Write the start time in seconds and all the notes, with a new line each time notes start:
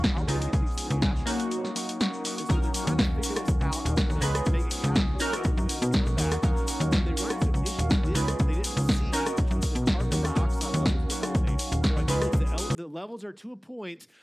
Already playing: D#1 F#3 A#3 C#4 D#4 F5
0.03 A#3 C#4 F#4, kick, snare, closed hi-hat, shaker
0.17 D#2, shaker
0.27 C#2 F3 G#3 B3 C#4 D#4 F4 G#4, open hi-hat, shaker
0.41 B3 C#4 G#4, closed hi-hat, shaker
0.52 C#2 F3 B3 C#4 G#4, kick, closed hi-hat, shaker
0.66 shaker
0.78 open hi-hat, shaker
0.90 C#2 B3 C#4 G#4, closed hi-hat, shaker
1.02 F3 B3 C#4 G#4, kick, snare, closed hi-hat, shaker
1.16 shaker
1.26 F#3 A#3 C#4 D#4 F#4, open hi-hat, shaker
1.40 closed hi-hat, shaker
1.51 closed hi-hat, shaker
1.63 A#3 D#4 F#4, snare, shaker
1.75 F#3 A#3 D#4 F#4, open hi-hat, shaker
1.89 closed hi-hat, shaker
2.00 F#3 A#3 D#4 F#4, snare, closed hi-hat, shaker
2.13 shaker
2.24 F#3 A#3 D#4 F#4, open hi-hat, shaker
2.37 A#3 D#4 F#4, closed hi-hat, shaker
2.49 D#2 F#3 A#3 C#4 D#4 F#4 A#4 F5, kick, closed hi-hat, shaker
2.63 shaker
2.73 A#3 C#4 F#4, open hi-hat, shaker
2.87 D#2, closed hi-hat, shaker
2.98 A#3 C#4 F#4, kick, snare, closed hi-hat, shaker
3.23 A#3 C#4 F#4, open hi-hat, shaker
3.36 C#4 F#4, cross-stick, closed hi-hat, shaker
3.48 D#2, kick, closed hi-hat, shaker
3.60 C#2 C#4 F#4, shaker
3.72 open hi-hat, shaker
3.85 D#1, closed hi-hat, shaker
3.97 A#3 C#4 F#4, kick, snare, closed hi-hat, shaker
4.10 D#2, shaker
4.21 C#2 F3 G#3 B3 C#4 D#4 F4 G#4 B4, open hi-hat, shaker
4.34 B3 C#4 G#4, cross-stick, closed hi-hat, shaker
4.45 C#2 F3 C#4 G#4, kick, closed hi-hat, shaker
4.59 shaker
4.70 F3 B3 C#4 G#4, open hi-hat, shaker
4.84 C#2, closed hi-hat, shaker
4.96 B3 C#4 G#4, kick, snare, closed hi-hat, shaker
5.19 F#3 A#3 C#4 D#4 F#4 A#4, open hi-hat, shaker
5.33 A#3 D#4 F#4, cross-stick, closed hi-hat, shaker
5.44 B1, kick, closed hi-hat, shaker
5.57 F#2 A#3 D#4 F#4, shaker
5.69 open hi-hat, shaker
5.82 B2, closed hi-hat, shaker
5.93 F#3 A#3 D#4 F#4, kick, snare, closed hi-hat, shaker
6.06 B1, shaker
6.17 D#2 F#3 A#3 D#4 F#4, open hi-hat, shaker
6.30 A#3 D#4 F#4, cross-stick, closed hi-hat, shaker
6.42 D#2 F#3 A#3 C#4 D#4 F#4 A#4 F5, kick, closed hi-hat, shaker
6.57 shaker
6.67 A#3 C#4 F#4, open hi-hat, shaker
6.80 D#2, closed hi-hat, shaker
6.91 A#3 C#4 F#4, kick, snare, closed hi-hat, shaker
7.16 A#3 C#4 F#4, open hi-hat, shaker
7.29 C#4 F#4, cross-stick, closed hi-hat, shaker
7.41 D#2, kick, closed hi-hat, shaker
7.53 C#2 C#4 F#4, shaker
7.66 open hi-hat, shaker
7.79 D#1, closed hi-hat, shaker
7.90 A#3 C#4 F#4, kick, snare, closed hi-hat, shaker
8.03 D#2, shaker
8.14 C#2 F3 G#3 B3 C#4 D#4 F4 G#4 B4, open hi-hat, shaker
8.27 B3 C#4 G#4, cross-stick, closed hi-hat, shaker
8.39 C#2 F3 B3 C#4 G#4, kick, closed hi-hat, shaker
8.53 shaker
8.64 F3 B3 C#4 G#4, open hi-hat, shaker
8.77 C#2, closed hi-hat, shaker
8.88 F3 B3 C#4 G#4, kick, snare, closed hi-hat, shaker
9.13 F#3 A#3 C#4 D#4 F#4 A#4, open hi-hat, shaker
9.26 A#3 D#4 F#4, cross-stick, closed hi-hat, shaker
9.37 B1, kick, closed hi-hat, shaker
9.50 F#2 A#3 D#4 F#4, shaker
9.62 kick, open hi-hat, shaker
9.75 B2, closed hi-hat, shaker
9.86 F#3 A#3 D#4 F#4, kick, snare, closed hi-hat, shaker
10.00 B1, shaker
10.11 D#2 F#3 A#3 D#4 F#4, open hi-hat, shaker
10.24 A#3 D#4 F#4, cross-stick, closed hi-hat, shaker
10.35 D#2 F#3 A#3 C#4 D#4 F#4 A#4 F5, kick, closed hi-hat, shaker
10.50 shaker
10.60 A#3 C#4 F#4, open hi-hat, shaker
10.74 D#2, closed hi-hat, shaker
10.85 A#3 C#4 F#4, kick, snare, closed hi-hat, shaker
11.09 A#3 C#4 F#4, open hi-hat, shaker
11.22 C#4 F#4, cross-stick, closed hi-hat, shaker
11.35 D#2, kick, closed hi-hat, shaker
11.47 C#2 C#4 F#4, shaker
11.59 open hi-hat, shaker
11.72 D#1, closed hi-hat, shaker
11.83 A#3 C#4 F#4, kick, snare, closed hi-hat, shaker
11.97 D#2, shaker
12.08 C#2 F3 G#3 B3 C#4 D#4 F4 G#4 B4, open hi-hat, shaker
12.21 B3 C#4 G#4, cross-stick, closed hi-hat, shaker
12.33 C#2 F3 B3 C#4 G#4, kick, closed hi-hat, shaker
12.46 shaker
12.57 F3 B3 C#4 G#4, open hi-hat, shaker
12.70 C#2, closed hi-hat, shaker